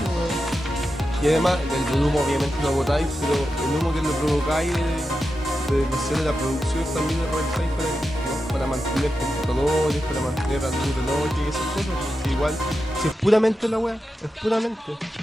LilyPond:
<<
  \new Staff \with { instrumentName = "Grand piano" } { \time 4/4 \key bes \minor \tempo 4 = 128 bes''16 r16 bes''16 r8 bes''16 r8 aes''16 r8 bes''8. bes''8 | bes''16 r16 bes''16 r8 bes''16 r8 aes''16 r8 bes''8. bes''8 | c'''16 r16 c'''16 r8 c'''16 r8 bes''16 r8 c'''8. c'''8 | c'''16 r16 c'''16 r8 c'''16 r8 bes''16 r8 c'''8. c'''8 |
bes''16 r16 bes''16 r8 bes''16 r8 aes''16 r8 bes''8. bes''8 | bes''16 r16 bes''16 r8 bes''16 r8 aes''16 r8 bes''8. bes''8 | c'''16 r16 c'''16 r8 c'''16 r8 bes''16 r8 c'''8. c'''8 | }
  \new Staff \with { instrumentName = "Analog synth pad" } { \time 4/4 \key bes \minor <bes bes' des'' f''>1 | <ees' ges'>1 | <c' c'' ees'' ges''>1 | <c' aes' bes'>1 |
<bes bes' des'' f''>1 | <ees' ges'>1 | <c' c'' ees'' ges''>1 | }
  \new Staff \with { instrumentName = "Supersaw synth" } { \time 4/4 \key bes \minor <des' f' bes'>16 r16 <des' f' bes'>16 r8 <des' f' bes'>16 r8 <des' f' aes'>16 r8 <des' f' bes'>8. <des' f' bes'>8 | <ees' ges' bes'>16 r16 <ees' ges' bes'>16 r8 <ees' ges' bes'>16 r8 <ees' ges' aes'>16 r8 <ees' ges' bes'>8. <ees' ges' bes'>8 | <ees' ges' c''>16 r16 <ees' ges' c''>16 r8 <ees' ges' c''>16 r8 <ees' ges' bes'>16 r8 <ees' ges' c''>8. <ees' ges' c''>8 | <bes c' ees' aes' c''>16 r16 <bes c' ees' aes' c''>16 r8 <bes c' ees' aes' c''>16 r8 <bes c' ees' aes' bes'>16 r8 <bes c' ees' aes' c''>8. <bes c' ees' aes' c''>8 |
<des' f' bes'>16 r16 <des' f' bes'>16 r8 <des' f' bes'>16 r8 <des' f' aes'>16 r8 <des' f' bes'>8. <des' f' bes'>8 | <ees' ges' bes'>16 r16 <ees' ges' bes'>16 r8 <ees' ges' bes'>16 r8 <ees' ges' aes'>16 r8 <ees' ges' bes'>8. <ees' ges' bes'>8 | <ees' ges' c''>16 r16 <ees' ges' c''>16 r8 <ees' ges' c''>16 r8 <ees' ges' bes'>16 r8 <ees' ges' c''>8. <ees' ges' c''>8 | }
  \new Staff \with { instrumentName = "Detuned saw bass" } { \clef bass \time 4/4 \key bes \minor bes,,8 bes,,8. bes,,8. bes,,8. bes,,8. bes,,8 | ees,8 ees,8. ees,8. ees,8. ees,8. ees,8 | c,8 c,8. c,8. c,8. c,8. c,8 | c,8 c,8. c,8. c,8. c,8. c,8 |
bes,,8 bes,,8. bes,,8. bes,,8. bes,,8. bes,,8 | ees,8 ees,8. ees,8. ees,8. ees,8. ees,8 | c,8 c,8. c,8. c,8. c,8. c,8 | }
  \new DrumStaff \with { instrumentName = "Drums" } \drummode { \time 4/4 <cymc bd>8 hho8 <bd sn>8 hho8 bd8 hho8 <bd sn>8 hho8 | bd8 hho8 <bd sn>8 hho8 bd16 hho16 hho16 sn16 <bd sn>8 hho8 | bd8 hho8 <bd sn>8 hho8 bd8 hho8 <bd sn>8 hho8 | bd8 hho8 <bd sn>8 hho8 bd16 hho16 hho16 sn16 <bd sn>8 hho8 |
bd8 hho8 <bd sn>8 hho8 bd8 hho8 <bd sn>8 hho8 | bd8 hho8 <bd sn>8 hho8 bd16 hho16 hho16 sn16 <bd sn>8 hho8 | bd8 hho8 <bd sn>8 hho8 bd8 hho8 <bd sn>8 hho8 | }
>>